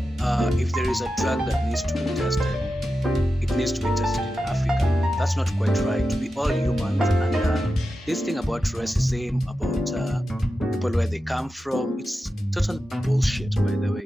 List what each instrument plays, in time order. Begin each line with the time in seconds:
Already playing: upright bass D2
0.18 upright bass C2, hi-hat pedal, ride
0.38 grand piano A3 C4 E4 F4
0.51 upright bass E2, ride
0.74 grand piano C6
0.84 upright bass A2, grand piano A#5, hi-hat pedal, ride
1.05 grand piano G#5, muted upright bass stroke, ride
1.18 upright bass F2, grand piano A3 C4 D#4 G4 A5, ride
1.28 upright bass D#2
1.39 upright bass C2, grand piano G5
1.50 upright bass D2, grand piano F5, hi-hat pedal, ride
1.71 grand piano D#5, ride
1.84 upright bass D#2, grand piano D5
1.95 snare
2.06 grand piano F4, snare
2.17 upright bass C2, grand piano A4, snare, hi-hat pedal
2.37 grand piano C5, kick, crash
2.50 upright bass A#1, grand piano D5
2.60 upright bass G1
2.72 upright bass F1
2.82 upright bass C2, hi-hat pedal, ride
3.02 grand piano C4 D4 F4 G4, ride
3.15 upright bass F1, ride
3.48 upright bass A1, grand piano C4 D4 F4 G4, hi-hat pedal, ride
3.68 ride
3.81 upright bass G1, grand piano A#3 D4 F4 A4, ride
3.85 grand piano A#5
4.04 grand piano A5
4.14 upright bass A#1, grand piano G5, hi-hat pedal, ride
4.34 grand piano F5, ride
4.47 upright bass C2, ride
4.51 grand piano E5
4.69 grand piano F5
4.80 upright bass E2, grand piano A#3 D4 E4 G4 G#5, hi-hat pedal, ride
5.03 grand piano A#5
5.13 upright bass F2, ride
5.18 grand piano A5
5.46 upright bass G2, hi-hat pedal, ride
5.66 grand piano A3 C4 D4 G4, ride
5.79 upright bass A2, ride
5.99 kick
6.12 upright bass A#2, hi-hat pedal, ride
6.32 ride
6.45 upright bass C3, snare, ride
6.49 grand piano D#4 A#4 C5 D#5
6.65 kick
6.78 upright bass G2, hi-hat pedal, ride
6.99 grand piano A3 C4 D#4 F4 G4 A4 C5 F5
7.09 upright bass F2, ride
7.31 grand piano D#4 A4 C5 D#5, snare
7.43 upright bass D#2, grand piano A3 C4 D#4 A4, hi-hat pedal, high tom
7.55 snare
7.63 muted upright bass stroke, floor tom
7.76 kick, crash
8.09 grand piano A3 A#3 C4 D4 F4, closed hi-hat
8.29 closed hi-hat
8.42 upright bass D3, closed hi-hat
8.63 upright bass A#2
8.75 upright bass A2, closed hi-hat
8.95 upright bass C3, closed hi-hat
9.08 upright bass B2, closed hi-hat
9.29 upright bass C3
9.40 upright bass C#3, closed hi-hat
9.61 upright bass D#3, grand piano G3 B3 C#4 D4 F4
9.74 upright bass D3, closed hi-hat
9.96 upright bass C#3
10.07 upright bass B2, closed hi-hat
10.27 upright bass A2, closed hi-hat
10.39 upright bass A#2, closed hi-hat
10.60 upright bass G#2, grand piano G#3 A#3 C#4 D#4 F#4
10.73 upright bass F#2, closed hi-hat
10.93 upright bass F2, closed hi-hat
11.06 upright bass D#2, closed hi-hat
11.38 closed hi-hat
11.59 closed hi-hat
11.71 grand piano G#3 A#3 C4 C#4 F4, closed hi-hat
12.04 closed hi-hat
12.25 upright bass G#2, closed hi-hat
12.37 upright bass G2, closed hi-hat
12.59 upright bass G#2
12.70 upright bass A#2, closed hi-hat
12.90 upright bass B2, closed hi-hat
13.03 upright bass C3, closed hi-hat
13.23 upright bass A#2
13.35 upright bass G#2, closed hi-hat
13.56 upright bass G2, grand piano A#3 C4 D#4 G4 G#4, closed hi-hat
13.68 closed hi-hat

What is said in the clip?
uh, if there is a drug that needs to be tested, it needs to be tested in Africa. That's not quite right. We all humans, and uh, this thing about racism, about uh, people where they come from. It's total bullshit, by the way.